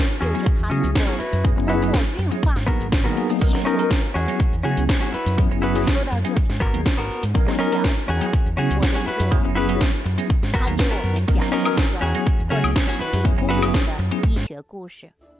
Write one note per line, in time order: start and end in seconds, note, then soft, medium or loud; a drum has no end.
0.10 shaker soft
0.21 0.32 E2 loud
0.21 0.61 C#4 medium
0.21 0.61 F#4 medium
0.21 0.62 G#4 loud
0.21 open hi-hat medium
0.34 0.46 F#3 medium
0.34 0.46 B3 medium
0.34 0.46 C#4 medium
0.34 0.46 E4 medium
0.34 0.47 G#4 medium
0.34 shaker medium
0.46 muted fingered electric bass stroke soft
0.46 kick loud
0.46 shaker medium
0.59 0.69 E2 medium
0.59 shaker soft
0.70 0.81 C#3 medium
0.70 1.19 F#3 medium
0.70 1.19 B3 medium
0.70 0.89 C#4 loud
0.70 1.19 C#4 medium
0.70 1.19 E4 medium
0.70 0.90 F#4 loud
0.70 1.19 G#4 medium
0.70 0.90 G#4 loud
0.70 open hi-hat loud
0.84 0.93 C#2 medium
0.84 shaker medium
0.95 kick loud
0.95 snare loud
0.95 shaker medium
1.07 1.20 C#4 medium
1.07 1.19 F#4 medium
1.07 1.20 G#4 medium
1.07 shaker soft
1.19 1.49 E4 medium
1.19 1.50 F#4 medium
1.19 1.50 B4 loud
1.19 muted fingered electric bass stroke soft
1.19 open hi-hat medium
1.33 1.53 F#2 loud
1.33 shaker medium
1.44 1.54 F#3 loud
1.44 1.54 B3 medium
1.44 1.54 C#4 medium
1.44 1.54 E4 medium
1.44 1.54 G#4 loud
1.44 kick loud
1.44 shaker medium
1.56 1.90 F#1 medium
1.56 1.67 F#3 medium
1.56 1.67 B3 medium
1.56 1.68 C#4 medium
1.56 1.68 E4 medium
1.56 1.68 G#4 medium
1.56 muted clean electric guitar stroke medium
1.56 shaker soft
1.68 1.80 F#3 medium
1.68 1.80 B3 medium
1.68 1.80 C#4 medium
1.68 1.93 E4 loud
1.68 1.80 E4 medium
1.68 1.94 F#4 loud
1.68 1.80 G#4 medium
1.68 1.94 B4 loud
1.68 open hi-hat loud
1.82 2.01 F#3 medium
1.82 2.01 B3 medium
1.82 2.01 C#4 medium
1.82 2.02 E4 medium
1.82 2.02 G#4 medium
1.82 shaker medium
1.94 kick loud
1.94 snare loud
1.94 shaker medium
2.07 shaker soft
2.17 2.29 F#2 loud
2.17 muted clean electric guitar stroke soft
2.17 open hi-hat loud
2.31 2.42 F#3 medium
2.31 2.42 B3 medium
2.31 2.42 C#4 medium
2.31 2.42 E4 medium
2.31 2.42 G#4 medium
2.31 shaker medium
2.43 kick loud
2.43 shaker medium
2.56 2.66 G#2 loud
2.56 snare soft
2.56 shaker soft
2.67 2.87 F#3 medium
2.67 2.87 A#3 medium
2.67 2.86 B3 loud
2.67 2.87 B3 medium
2.67 2.88 D#4 medium
2.67 2.86 F#4 loud
2.67 2.88 G#4 medium
2.67 2.87 A#4 loud
2.67 kick medium
2.67 open hi-hat loud
2.80 3.07 G#1 loud
2.80 shaker medium
2.92 kick loud
2.92 snare loud
2.92 shaker medium
3.04 3.15 D#3 medium
3.04 3.15 F#3 medium
3.04 3.15 A#3 medium
3.04 3.29 B3 medium
3.04 3.15 B3 medium
3.04 3.15 D#4 medium
3.04 3.29 F#4 medium
3.04 3.15 G#4 medium
3.04 3.30 A#4 medium
3.04 shaker soft
3.16 3.26 F#3 medium
3.16 3.26 A#3 medium
3.16 3.26 B3 medium
3.16 3.27 D#4 medium
3.16 3.27 G#4 medium
3.16 open hi-hat medium
3.29 3.38 F#3 medium
3.29 3.39 A#3 medium
3.29 3.39 B3 medium
3.29 3.39 D#4 medium
3.29 3.39 G#4 medium
3.29 shaker medium
3.41 3.52 B1 medium
3.41 3.52 F#3 loud
3.41 3.52 B3 medium
3.41 3.52 C#4 medium
3.41 3.53 D#4 medium
3.41 3.53 A#4 loud
3.41 kick loud
3.41 closed hi-hat medium
3.41 shaker medium
3.53 3.63 F#3 medium
3.53 3.63 B3 medium
3.53 3.63 C#4 medium
3.53 3.63 D#4 medium
3.53 3.64 A#4 medium
3.53 muted clean electric guitar stroke medium
3.53 snare soft
3.53 shaker soft
3.65 3.77 F#3 medium
3.65 3.77 B3 medium
3.65 3.90 C#4 loud
3.65 3.77 C#4 medium
3.65 3.91 D#4 loud
3.65 3.77 D#4 medium
3.65 3.77 A#4 loud
3.65 3.91 A#4 loud
3.65 open hi-hat loud
3.79 3.91 F#3 medium
3.79 3.91 B3 medium
3.79 3.91 C#4 medium
3.79 3.91 D#4 medium
3.79 3.91 A#4 medium
3.79 closed hi-hat medium
3.79 shaker medium
3.91 kick loud
3.91 snare loud
3.91 closed hi-hat soft
3.91 shaker medium
4.04 shaker soft
4.14 4.26 E2 loud
4.14 4.54 C#4 medium
4.14 4.55 F#4 medium
4.14 4.55 G#4 loud
4.14 open hi-hat medium
4.28 4.40 F#3 medium
4.28 4.40 B3 medium
4.28 4.40 C#4 medium
4.28 4.40 E4 medium
4.28 4.40 G#4 medium
4.28 closed hi-hat medium
4.28 shaker medium
4.40 muted fingered electric bass stroke soft
4.40 kick loud
4.40 closed hi-hat soft
4.40 shaker medium
4.53 4.62 E2 medium
4.53 shaker soft
4.63 4.75 C#3 medium
4.63 5.12 F#3 medium
4.63 5.12 B3 medium
4.63 4.83 C#4 loud
4.63 5.12 C#4 medium
4.63 5.13 E4 medium
4.63 4.83 F#4 loud
4.63 4.83 G#4 loud
4.63 5.13 G#4 medium
4.63 open hi-hat loud
4.77 4.87 C#2 medium
4.77 closed hi-hat medium
4.77 shaker medium
4.89 kick loud
4.89 snare loud
4.89 closed hi-hat soft
4.89 shaker medium
5.01 5.12 C#4 medium
5.01 5.12 F#4 medium
5.01 5.14 G#4 medium
5.01 shaker soft
5.12 5.43 E4 medium
5.12 5.43 F#4 medium
5.12 5.44 B4 loud
5.12 muted fingered electric bass stroke soft
5.12 open hi-hat medium
5.26 5.46 F#2 medium
5.26 closed hi-hat medium
5.26 shaker medium
5.38 5.48 F#3 loud
5.38 5.48 B3 medium
5.38 5.48 C#4 medium
5.38 5.48 E4 medium
5.38 5.48 G#4 loud
5.38 kick loud
5.38 closed hi-hat medium
5.38 shaker medium
5.50 5.84 F#1 medium
5.50 5.61 F#3 medium
5.50 5.61 B3 medium
5.50 5.61 C#4 medium
5.50 5.61 E4 medium
5.50 5.61 G#4 medium
5.50 muted clean electric guitar stroke medium
5.50 shaker soft
5.62 5.73 F#3 medium
5.62 5.74 B3 medium
5.62 5.74 C#4 medium
5.62 5.87 E4 loud
5.62 5.74 E4 medium
5.62 5.87 F#4 loud
5.62 5.74 G#4 medium
5.62 5.88 B4 loud
5.62 open hi-hat loud
5.75 5.95 F#3 medium
5.75 5.95 B3 medium
5.75 5.95 C#4 medium
5.75 5.95 E4 medium
5.75 5.95 G#4 medium
5.75 closed hi-hat medium
5.75 shaker medium
5.87 kick loud
5.87 snare loud
5.87 closed hi-hat medium
5.87 shaker medium
6.00 shaker soft
6.11 6.22 F#2 loud
6.11 muted clean electric guitar stroke soft
6.11 open hi-hat medium
6.24 6.35 F#3 medium
6.24 6.35 B3 medium
6.24 6.35 C#4 medium
6.24 6.35 E4 medium
6.24 6.35 G#4 medium
6.24 closed hi-hat medium
6.24 shaker medium
6.37 kick loud
6.37 closed hi-hat medium
6.37 shaker medium
6.49 6.59 G#2 loud
6.49 snare soft
6.49 shaker soft
6.60 6.72 G#1 medium
6.60 6.79 B3 loud
6.60 6.80 F#4 loud
6.60 6.80 A#4 loud
6.60 kick medium
6.60 open hi-hat loud
6.73 6.84 D#2 medium
6.73 6.86 F#3 medium
6.73 6.86 A#3 medium
6.73 6.86 B3 medium
6.73 6.86 D#4 medium
6.73 6.86 G#4 medium
6.73 closed hi-hat medium
6.73 shaker medium
6.86 kick loud
6.86 snare loud
6.86 closed hi-hat medium
6.86 shaker medium
6.97 7.08 G#1 medium
6.97 7.23 B3 medium
6.97 7.23 F#4 medium
6.97 7.23 A#4 medium
6.97 shaker soft
7.10 muted fingered electric bass stroke soft
7.10 open hi-hat medium
7.23 7.33 G#2 medium
7.23 closed hi-hat medium
7.23 shaker medium
7.35 7.45 B1 medium
7.35 7.46 F#3 loud
7.35 7.46 B3 loud
7.35 7.46 C#4 medium
7.35 7.46 D#4 medium
7.35 7.46 A#4 loud
7.35 kick loud
7.35 closed hi-hat medium
7.35 shaker medium
7.47 7.57 F#3 medium
7.47 7.57 B3 medium
7.47 7.57 C#4 medium
7.47 7.57 D#4 medium
7.47 7.57 A#4 medium
7.47 muted clean electric guitar stroke medium
7.47 snare soft
7.47 shaker soft
7.59 7.70 F#3 medium
7.59 7.70 B3 medium
7.59 7.84 C#4 loud
7.59 7.70 C#4 medium
7.59 7.84 D#4 medium
7.59 7.70 D#4 medium
7.59 7.71 A#4 loud
7.59 7.85 A#4 loud
7.59 open hi-hat medium
7.72 7.84 F#3 medium
7.72 7.84 B3 medium
7.72 7.84 C#4 medium
7.72 7.84 D#4 medium
7.72 7.84 A#4 medium
7.72 closed hi-hat medium
7.72 shaker medium
7.84 kick loud
7.84 snare loud
7.84 closed hi-hat medium
7.84 shaker medium
7.97 shaker soft
8.08 8.19 E2 loud
8.08 8.48 C#4 medium
8.08 8.49 F#4 medium
8.08 8.49 G#4 loud
8.08 open hi-hat medium
8.21 8.33 F#3 medium
8.21 8.33 B3 medium
8.21 8.33 C#4 medium
8.21 8.33 E4 medium
8.21 8.33 G#4 medium
8.21 closed hi-hat medium
8.21 shaker medium
8.33 muted fingered electric bass stroke soft
8.33 kick loud
8.33 closed hi-hat medium
8.33 shaker medium
8.46 8.56 E2 medium
8.46 shaker soft
8.57 8.68 C#3 medium
8.57 9.06 F#3 medium
8.57 9.06 B3 medium
8.57 8.76 C#4 loud
8.57 9.06 C#4 medium
8.57 9.06 E4 medium
8.57 8.77 F#4 loud
8.57 9.06 G#4 medium
8.57 8.77 G#4 loud
8.57 open hi-hat loud
8.71 8.80 C#2 medium
8.71 closed hi-hat medium
8.71 shaker medium
8.83 kick loud
8.83 snare loud
8.83 closed hi-hat medium
8.83 shaker medium
8.94 9.06 C#4 medium
8.94 9.06 F#4 medium
8.94 9.08 G#4 medium
8.94 shaker soft
9.06 9.36 E4 medium
9.06 9.37 F#4 medium
9.06 9.37 B4 medium
9.06 muted fingered electric bass stroke soft
9.06 open hi-hat medium
9.20 9.40 F#2 medium
9.20 closed hi-hat medium
9.20 shaker medium
9.31 9.41 F#3 loud
9.31 9.41 B3 loud
9.31 9.41 C#4 medium
9.31 9.41 E4 medium
9.31 9.42 G#4 loud
9.31 kick loud
9.31 closed hi-hat medium
9.31 shaker medium
9.43 9.77 F#1 medium
9.43 9.54 F#3 medium
9.43 9.54 B3 medium
9.43 9.55 C#4 medium
9.43 9.55 E4 medium
9.43 9.55 G#4 medium
9.43 muted clean electric guitar stroke medium
9.43 shaker soft
9.55 9.67 F#3 medium
9.55 9.67 B3 medium
9.55 9.67 C#4 medium
9.55 9.80 E4 loud
9.55 9.67 E4 medium
9.55 9.81 F#4 loud
9.55 9.67 G#4 medium
9.55 9.81 B4 loud
9.55 open hi-hat loud
9.69 9.88 F#3 medium
9.69 9.88 B3 medium
9.69 9.88 C#4 medium
9.69 9.88 E4 medium
9.69 9.89 G#4 medium
9.69 closed hi-hat medium
9.69 shaker medium
9.81 kick loud
9.81 snare loud
9.81 closed hi-hat medium
9.81 shaker medium
9.94 shaker soft
10.04 10.16 F#2 loud
10.04 muted clean electric guitar stroke soft
10.04 open hi-hat medium
10.18 10.28 F#3 medium
10.18 10.28 B3 medium
10.18 10.29 C#4 medium
10.18 10.29 E4 medium
10.18 10.29 G#4 medium
10.18 closed hi-hat medium
10.18 shaker medium
10.30 kick loud
10.30 closed hi-hat medium
10.30 shaker medium
10.42 10.52 G#2 loud
10.42 snare soft
10.42 shaker soft
10.54 10.65 G#1 medium
10.54 10.73 B3 loud
10.54 10.73 F#4 loud
10.54 10.74 A#4 loud
10.54 kick medium
10.54 open hi-hat loud
10.67 10.77 D#2 medium
10.67 10.79 F#3 medium
10.67 10.79 A#3 medium
10.67 10.79 B3 medium
10.67 10.79 D#4 medium
10.67 10.79 G#4 medium
10.67 closed hi-hat medium
10.67 shaker medium
10.79 kick loud
10.79 snare loud
10.79 closed hi-hat medium
10.79 shaker medium
10.91 11.16 B3 medium
10.91 11.16 F#4 medium
10.91 11.17 A#4 medium
10.91 shaker soft
11.04 11.24 F#2 medium
11.04 open hi-hat medium
11.16 closed hi-hat medium
11.16 shaker medium
11.28 11.39 B1 medium
11.28 11.39 F#3 loud
11.28 11.39 B3 medium
11.28 11.39 C#4 medium
11.28 11.39 D#4 medium
11.28 11.39 A#4 loud
11.28 kick loud
11.28 closed hi-hat medium
11.28 crash medium
11.28 shaker medium
11.40 11.50 F#3 medium
11.40 11.50 B3 medium
11.40 11.50 C#4 medium
11.40 11.50 D#4 medium
11.40 11.50 A#4 medium
11.40 muted clean electric guitar stroke medium
11.40 snare soft
11.40 shaker soft
11.52 11.64 F#3 medium
11.52 11.64 B3 medium
11.52 11.77 C#4 loud
11.52 11.64 C#4 medium
11.52 11.77 D#4 loud
11.52 11.64 D#4 medium
11.52 11.64 A#4 loud
11.52 11.78 A#4 loud
11.52 open hi-hat loud
11.65 11.77 F#3 medium
11.65 11.78 B3 medium
11.65 11.78 C#4 medium
11.65 11.78 D#4 medium
11.65 11.78 A#4 medium
11.65 closed hi-hat medium
11.65 high woodblock medium
11.65 shaker medium
11.77 kick loud
11.77 snare loud
11.77 closed hi-hat medium
11.77 shaker medium
11.90 shaker soft
12.01 12.12 E2 loud
12.01 12.41 C#4 medium
12.01 12.42 F#4 medium
12.01 12.42 G#4 loud
12.01 open hi-hat medium
12.15 12.27 F#3 medium
12.15 12.27 B3 medium
12.15 12.27 C#4 medium
12.15 12.27 E4 medium
12.15 12.27 G#4 medium
12.15 closed hi-hat medium
12.15 shaker medium
12.27 muted fingered electric bass stroke soft
12.27 kick loud
12.27 closed hi-hat medium
12.27 shaker medium
12.39 12.49 E2 medium
12.39 shaker soft
12.50 12.62 C#3 medium
12.50 12.99 F#3 medium
12.50 12.99 B3 medium
12.50 12.69 C#4 loud
12.50 12.99 C#4 medium
12.50 12.99 E4 medium
12.50 12.70 F#4 loud
12.50 12.99 G#4 medium
12.50 12.70 G#4 loud
12.50 open hi-hat loud
12.64 12.74 C#2 medium
12.64 closed hi-hat medium
12.64 high woodblock medium
12.64 shaker medium
12.76 kick loud
12.76 snare loud
12.76 closed hi-hat medium
12.76 shaker medium
12.88 12.99 C#4 medium
12.88 12.99 F#4 medium
12.88 13.01 G#4 medium
12.88 shaker soft
12.99 13.30 E4 medium
12.99 13.30 F#4 medium
12.99 13.31 B4 loud
12.99 muted fingered electric bass stroke soft
12.99 open hi-hat medium
13.13 13.33 F#2 medium
13.13 closed hi-hat medium
13.13 shaker medium
13.25 13.35 F#3 loud
13.25 13.35 B3 medium
13.25 13.35 C#4 medium
13.25 13.35 E4 loud
13.25 13.35 G#4 loud
13.25 kick loud
13.25 closed hi-hat medium
13.25 shaker medium
13.37 13.71 F#1 medium
13.37 13.48 F#3 medium
13.37 13.48 B3 medium
13.37 13.48 C#4 medium
13.37 13.48 E4 medium
13.37 13.48 G#4 medium
13.37 muted clean electric guitar stroke medium
13.37 shaker soft
13.49 13.60 F#3 medium
13.49 13.60 B3 medium
13.49 13.61 C#4 medium
13.49 13.74 E4 loud
13.49 13.61 E4 medium
13.49 13.74 F#4 loud
13.49 13.61 G#4 medium
13.49 13.75 B4 loud
13.49 open hi-hat loud
13.62 13.82 F#3 medium
13.62 13.82 B3 medium
13.62 13.82 C#4 medium
13.62 13.82 E4 medium
13.62 13.82 G#4 medium
13.62 closed hi-hat medium
13.62 high woodblock medium
13.62 shaker medium
13.74 kick loud
13.74 snare loud
13.74 closed hi-hat medium
13.74 shaker medium
13.87 shaker soft
13.98 14.09 F#2 loud
13.98 muted clean electric guitar stroke soft
13.98 open hi-hat medium
14.11 14.22 F#3 medium
14.11 14.22 B3 medium
14.11 14.22 C#4 medium
14.11 14.22 E4 medium
14.11 14.22 G#4 medium
14.11 closed hi-hat medium
14.11 shaker medium
14.23 kick loud
14.23 closed hi-hat medium
14.23 shaker medium
14.36 14.46 G#2 loud
14.36 snare soft
14.36 shaker soft